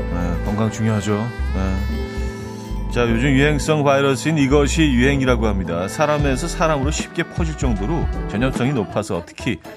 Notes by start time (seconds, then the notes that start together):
Already playing: A1 A2 G3 C4 E4 G4 A4 A5 B5
0.00 B4
0.36 G4
0.76 G4
1.38 C2 A4
1.89 A2 G3 C4
1.95 G4
2.16 B1
2.70 G1
3.06 A1 A2 G3 C4
3.11 B4
4.50 B1
5.01 A2 G3 C4
5.07 B4
5.13 C5
5.28 B1
5.81 A4
6.17 E1 E3 D4 E5 F#5 D6, kick, closed hi-hat
6.23 G3
6.58 G4, closed hi-hat
6.83 kick
6.97 F#4, snare, clap, closed hi-hat
7.36 kick, closed hi-hat
7.62 G1 E4, kick
7.76 closed hi-hat
8.01 kick, snare
8.13 E3 D4, closed hi-hat
8.17 F#4 A4
8.40 F#1
8.53 snare, clap, closed hi-hat